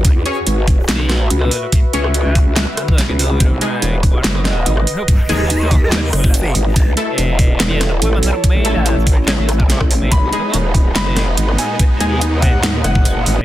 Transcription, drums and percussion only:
0.05 kick loud
0.05 closed hi-hat medium
0.26 closed hi-hat medium
0.47 closed hi-hat medium
0.68 kick loud
0.68 open hi-hat medium
0.89 snare loud
0.89 closed hi-hat medium
1.00 cross-stick soft
1.09 cross-stick medium
1.09 snare medium
1.09 closed hi-hat medium
1.30 closed hi-hat medium
1.41 cross-stick medium
1.51 open hi-hat medium
1.72 kick loud
1.72 closed hi-hat medium
1.93 closed hi-hat medium
2.04 cross-stick medium
2.14 closed hi-hat medium
2.35 kick loud
2.35 open hi-hat medium
2.56 snare loud
2.56 closed hi-hat medium
2.77 cross-stick medium
2.77 closed hi-hat medium
2.88 kick loud
2.98 snare medium
2.98 closed hi-hat medium
3.19 open hi-hat medium
3.40 kick loud
3.40 closed hi-hat medium
3.61 closed hi-hat medium
3.82 closed hi-hat medium
4.03 kick loud
4.03 open hi-hat medium
4.24 snare loud
4.24 closed hi-hat medium
4.35 cross-stick medium
4.45 cross-stick medium
4.45 snare medium
4.45 closed hi-hat medium
4.66 closed hi-hat medium
4.77 cross-stick medium
4.87 open hi-hat medium
5.08 kick loud
5.08 closed hi-hat medium
5.29 closed hi-hat medium
5.50 closed hi-hat medium
5.71 kick loud
5.71 open hi-hat medium
5.92 snare loud
5.92 closed hi-hat medium
6.13 cross-stick medium
6.13 closed hi-hat medium
6.24 kick loud
6.34 closed hi-hat medium
6.55 open hi-hat medium
6.76 kick loud
6.76 closed hi-hat medium
6.97 closed hi-hat medium
7.18 closed hi-hat medium
7.39 kick loud
7.39 open hi-hat medium
7.60 snare loud
7.60 closed hi-hat medium
7.71 cross-stick medium
7.81 cross-stick medium
7.81 snare medium
7.81 closed hi-hat medium
8.02 closed hi-hat medium
8.13 cross-stick medium
8.23 open hi-hat loud
8.44 kick loud
8.44 closed hi-hat medium
8.65 closed hi-hat medium
8.86 closed hi-hat medium
9.07 kick loud
9.07 open hi-hat medium
9.28 snare loud
9.28 closed hi-hat medium
9.49 cross-stick medium
9.49 closed hi-hat medium
9.60 kick loud
9.70 snare medium
9.70 closed hi-hat medium
9.81 kick medium
9.81 cross-stick medium
9.91 open hi-hat loud
10.12 kick loud
10.12 closed hi-hat medium
10.33 closed hi-hat medium
10.54 closed hi-hat medium
10.75 kick loud
10.75 open hi-hat medium
10.96 snare loud
10.96 closed hi-hat medium
11.07 cross-stick medium
11.16 cross-stick medium
11.16 snare medium
11.16 closed hi-hat medium
11.37 closed hi-hat medium
11.49 cross-stick medium
11.59 open hi-hat loud
11.79 kick loud
11.79 closed hi-hat medium
12.00 closed hi-hat medium
12.21 closed hi-hat medium
12.42 kick loud
12.42 open hi-hat medium
12.63 snare loud
12.63 closed hi-hat medium
12.84 cross-stick medium
12.84 closed hi-hat medium
12.95 kick loud
13.05 closed hi-hat medium
13.26 open hi-hat medium

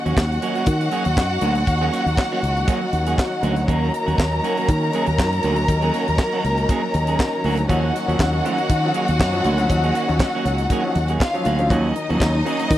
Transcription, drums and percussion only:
0.06 closed hi-hat soft
0.17 kick loud
0.17 snare loud
0.17 clap medium
0.32 closed hi-hat soft
0.42 closed hi-hat medium
0.55 closed hi-hat soft
0.66 kick loud
0.66 closed hi-hat medium
0.81 closed hi-hat soft
0.91 closed hi-hat medium
1.05 closed hi-hat medium
1.17 kick loud
1.17 snare loud
1.17 clap medium
1.41 closed hi-hat medium
1.55 closed hi-hat soft
1.67 kick loud
1.67 closed hi-hat medium
1.93 snare soft
1.93 closed hi-hat medium
2.07 closed hi-hat soft
2.17 kick loud
2.17 snare loud
2.17 clap medium
2.44 closed hi-hat medium
2.57 closed hi-hat soft
2.68 kick loud
2.68 closed hi-hat medium
2.93 closed hi-hat medium
3.06 closed hi-hat medium
3.18 kick loud
3.18 snare loud
3.18 clap medium
3.43 closed hi-hat medium
3.56 closed hi-hat soft
3.68 kick medium
3.68 closed hi-hat medium
3.94 closed hi-hat medium
4.08 closed hi-hat soft
4.18 kick loud
4.18 snare loud
4.18 clap medium
4.44 closed hi-hat medium
4.57 closed hi-hat soft
4.69 kick loud
4.69 closed hi-hat medium
4.93 closed hi-hat medium
5.06 closed hi-hat medium
5.18 kick loud
5.18 snare loud
5.18 clap loud
5.33 closed hi-hat soft
5.43 closed hi-hat medium
5.56 closed hi-hat soft
5.68 kick loud
5.68 closed hi-hat medium
5.82 closed hi-hat soft
5.94 closed hi-hat medium
6.08 closed hi-hat soft
6.18 kick loud
6.18 snare loud
6.18 clap medium
6.45 closed hi-hat medium
6.58 closed hi-hat soft
6.69 kick loud
6.69 closed hi-hat medium
6.94 closed hi-hat medium
7.07 closed hi-hat soft
7.19 kick medium
7.19 snare loud
7.19 clap loud
7.44 open hi-hat medium
7.57 closed hi-hat soft
7.69 kick medium
7.69 closed hi-hat medium
7.96 snare soft
7.96 closed hi-hat medium
8.09 closed hi-hat soft
8.19 kick loud
8.19 snare loud
8.19 clap medium
8.46 closed hi-hat medium
8.58 closed hi-hat soft
8.70 kick loud
8.70 closed hi-hat medium
8.94 closed hi-hat medium
9.08 closed hi-hat medium
9.20 kick loud
9.20 snare loud
9.20 clap medium
9.34 closed hi-hat soft
9.44 closed hi-hat medium
9.58 closed hi-hat medium
9.70 kick loud
9.70 closed hi-hat medium
9.84 closed hi-hat soft
9.95 closed hi-hat medium
10.09 closed hi-hat soft
10.19 kick loud
10.19 snare loud
10.19 clap medium
10.46 closed hi-hat medium
10.58 closed hi-hat soft
10.70 kick loud
10.70 closed hi-hat medium
10.95 closed hi-hat medium
11.08 closed hi-hat medium
11.20 kick loud
11.20 snare loud
11.20 clap loud
11.35 closed hi-hat soft
11.45 closed hi-hat medium
11.59 closed hi-hat soft
11.70 kick loud
11.70 closed hi-hat medium
11.96 closed hi-hat medium
12.10 closed hi-hat soft
12.20 kick loud
12.20 snare loud
12.20 clap loud
12.46 closed hi-hat medium
12.59 closed hi-hat soft
12.71 kick loud
12.71 closed hi-hat medium

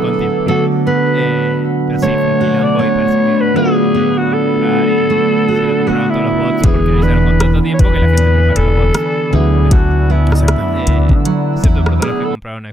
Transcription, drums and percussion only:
6.64 kick loud
6.64 closed hi-hat medium
7.40 cross-stick loud
7.40 closed hi-hat medium
7.79 kick medium
7.79 closed hi-hat medium
8.17 closed hi-hat medium
8.56 closed hi-hat medium
8.94 cross-stick loud
8.94 closed hi-hat medium
9.71 kick loud
9.71 closed hi-hat medium
10.32 cross-stick medium
10.48 cross-stick loud
10.48 closed hi-hat medium
10.87 closed hi-hat medium
11.09 kick medium
11.25 closed hi-hat medium
11.64 kick medium
11.64 closed hi-hat medium
11.86 cross-stick loud
12.02 cross-stick loud
12.02 closed hi-hat medium

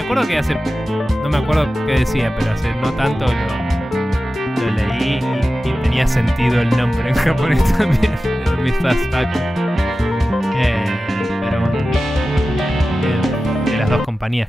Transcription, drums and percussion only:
0.00 snare soft
0.00 closed hi-hat medium
0.22 snare loud
0.22 closed hi-hat medium
0.44 kick medium
0.44 closed hi-hat medium
0.65 snare loud
0.65 closed hi-hat medium
0.86 closed hi-hat medium
1.09 kick loud
1.09 closed hi-hat medium
1.31 kick medium
1.31 snare soft
1.31 closed hi-hat medium
1.52 kick medium
1.52 closed hi-hat medium
1.75 closed hi-hat medium
1.97 kick loud
1.97 snare soft
1.97 closed hi-hat medium
2.19 closed hi-hat soft
2.40 snare loud
2.40 closed hi-hat medium
2.62 kick medium
2.62 closed hi-hat medium
2.84 snare loud
2.84 closed hi-hat medium
3.06 closed hi-hat medium
3.27 kick loud
3.27 closed hi-hat medium
3.49 closed hi-hat medium
3.70 kick medium
3.70 closed hi-hat medium
3.92 closed hi-hat medium
4.12 kick medium
4.12 closed hi-hat medium
4.34 closed hi-hat medium
4.56 snare loud
4.56 closed hi-hat medium
4.78 kick medium
4.78 closed hi-hat medium
5.00 snare loud
5.00 closed hi-hat medium
5.21 snare soft
5.21 closed hi-hat medium
5.42 kick loud
5.42 closed hi-hat medium
5.63 kick medium
5.63 closed hi-hat medium
5.84 kick loud
5.84 closed hi-hat medium
6.06 closed hi-hat medium
6.27 kick loud
6.27 closed hi-hat medium
6.50 closed hi-hat medium
6.71 snare loud
6.71 closed hi-hat medium
6.93 kick medium
6.93 closed hi-hat medium
7.15 snare loud
7.15 closed hi-hat medium
7.38 snare soft
7.38 closed hi-hat medium
7.59 kick loud
7.59 closed hi-hat medium
7.82 closed hi-hat medium
8.03 kick loud
8.03 snare soft
8.03 closed hi-hat medium
8.24 closed hi-hat medium
8.46 kick loud
8.46 closed hi-hat medium
8.68 closed hi-hat medium
8.90 snare loud
8.90 closed hi-hat medium
9.12 kick medium
9.12 snare soft
9.12 closed hi-hat medium
9.34 snare loud
9.34 closed hi-hat medium
9.56 closed hi-hat medium
9.78 kick loud
9.78 closed hi-hat medium
9.99 kick medium
9.99 closed hi-hat medium
10.20 kick loud
10.20 snare soft
10.20 closed hi-hat medium
10.43 snare soft
10.43 closed hi-hat medium
10.63 kick loud
10.63 closed hi-hat medium
10.86 closed hi-hat medium
11.08 snare medium
11.23 snare medium
11.51 mid tom medium
11.65 mid tom medium
11.79 floor tom medium
11.94 kick loud
11.94 crash loud
12.16 kick medium
12.16 ride medium
12.37 kick loud
12.37 snare soft
12.37 ride medium
12.58 ride medium
12.80 kick loud
12.80 snare soft
12.80 ride medium
13.03 ride medium
13.23 snare loud
13.23 ride loud
13.45 snare soft
13.45 ride medium
13.66 snare loud
13.66 ride loud
13.87 ride medium

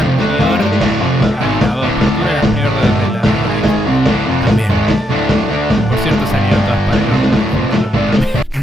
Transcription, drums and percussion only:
0.18 snare medium
0.39 kick loud
0.39 snare medium
0.49 snare medium
0.60 snare medium
0.71 snare medium
0.81 kick loud
0.81 snare loud
0.81 crash loud
1.21 kick loud
1.21 snare loud
1.21 open hi-hat medium
1.61 kick loud
1.61 snare loud
1.61 open hi-hat medium
2.01 kick loud
2.01 snare loud
2.01 open hi-hat medium
2.42 kick loud
2.42 snare loud
2.42 open hi-hat medium
2.83 kick loud
2.83 snare loud
2.83 open hi-hat medium
3.23 kick loud
3.23 snare loud
3.23 open hi-hat medium
3.63 kick loud
3.63 snare loud
3.63 open hi-hat medium
4.06 kick loud
4.06 snare loud
4.06 open hi-hat medium
4.47 kick loud
4.47 snare loud
4.47 open hi-hat medium
4.88 kick loud
4.88 snare loud
4.88 open hi-hat medium
5.29 kick loud
5.29 snare loud
5.29 open hi-hat medium
5.70 kick loud
5.70 snare loud
5.70 open hi-hat medium
6.11 kick loud
6.11 snare loud
6.11 open hi-hat medium
6.51 kick loud
6.51 snare loud
6.51 open hi-hat medium
6.92 kick loud
6.92 snare loud
6.92 open hi-hat medium
7.13 snare medium
7.22 snare medium
7.33 kick loud
7.33 snare loud
7.33 open hi-hat medium
7.53 kick loud
7.72 snare loud
7.72 open hi-hat medium
7.93 kick loud
8.13 snare loud
8.13 open hi-hat medium
8.34 kick loud

